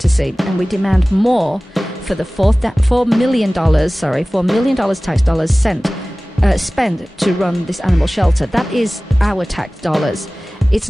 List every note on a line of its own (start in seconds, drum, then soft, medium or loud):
0.04 kick loud
0.04 closed hi-hat medium
0.24 closed hi-hat medium
0.39 snare loud
0.39 closed hi-hat medium
0.59 closed hi-hat medium
0.73 closed hi-hat medium
0.93 kick loud
0.93 closed hi-hat medium
1.06 closed hi-hat medium
1.26 closed hi-hat medium
1.40 closed hi-hat medium
1.61 closed hi-hat medium
1.75 snare loud
1.75 closed hi-hat medium
1.95 closed hi-hat medium
2.09 closed hi-hat medium
2.29 closed hi-hat medium
2.43 kick loud
2.43 closed hi-hat medium
2.62 closed hi-hat medium
2.77 kick loud
2.77 closed hi-hat medium
2.97 closed hi-hat soft
3.11 snare loud
3.11 closed hi-hat medium
3.32 closed hi-hat medium
3.46 closed hi-hat medium
3.65 kick loud
3.65 closed hi-hat medium
3.79 closed hi-hat medium
3.99 closed hi-hat medium
4.13 closed hi-hat medium
4.33 closed hi-hat medium
4.48 snare loud
4.48 closed hi-hat loud
4.68 closed hi-hat medium
4.82 closed hi-hat medium
5.02 closed hi-hat medium
5.16 kick loud
5.16 closed hi-hat medium
5.35 closed hi-hat medium
5.50 kick loud
5.50 closed hi-hat medium
5.70 closed hi-hat medium
5.84 snare loud
5.84 closed hi-hat medium
6.04 closed hi-hat medium
6.18 closed hi-hat medium
6.38 kick loud
6.38 closed hi-hat medium
6.51 closed hi-hat medium
6.72 closed hi-hat medium
6.86 closed hi-hat medium
7.06 closed hi-hat medium
7.21 snare loud
7.21 closed hi-hat medium
7.41 closed hi-hat medium
7.55 closed hi-hat medium
7.74 closed hi-hat medium
7.89 kick loud
7.89 closed hi-hat medium
7.89 crash medium
8.08 closed hi-hat medium
8.22 kick loud
8.22 closed hi-hat medium
8.43 closed hi-hat soft
8.57 snare loud
8.57 closed hi-hat medium
8.77 closed hi-hat medium
8.91 closed hi-hat medium
9.11 kick loud
9.11 closed hi-hat medium
9.24 closed hi-hat medium
9.44 closed hi-hat medium
9.59 closed hi-hat medium
9.79 closed hi-hat medium
9.94 snare loud
9.94 closed hi-hat loud
10.14 closed hi-hat medium
10.28 closed hi-hat medium
10.47 closed hi-hat medium
10.61 kick loud
10.61 closed hi-hat medium